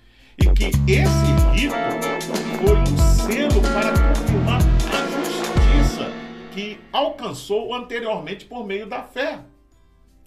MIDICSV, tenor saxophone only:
0, 0, Header, 1, 2, 480
1, 0, Start_track
1, 0, Tempo, 645161
1, 304, Time_signature, 4, 2, 24, 8
1, 6193, End_track
2, 0, Start_track
2, 0, Title_t, "Tenor saxophone"
2, 0, Program_c, 0, 66
2, 785, Note_on_c, 0, 64, 91
2, 1170, Note_off_c, 0, 64, 0
2, 1265, Note_on_c, 0, 58, 88
2, 1410, Note_off_c, 0, 58, 0
2, 1986, Note_on_c, 0, 64, 88
2, 2130, Note_off_c, 0, 64, 0
2, 2224, Note_on_c, 0, 64, 87
2, 2317, Note_off_c, 0, 64, 0
2, 2369, Note_on_c, 0, 64, 75
2, 2430, Note_off_c, 0, 64, 0
2, 2703, Note_on_c, 0, 61, 95
2, 3089, Note_off_c, 0, 61, 0
2, 3664, Note_on_c, 0, 61, 89
2, 3757, Note_off_c, 0, 61, 0
2, 3810, Note_on_c, 0, 61, 80
2, 3870, Note_off_c, 0, 61, 0
2, 6193, End_track
0, 0, End_of_file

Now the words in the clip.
E que esse rito foi um selo para confirmar a justiça que alcançou anteriormente por meio da fé.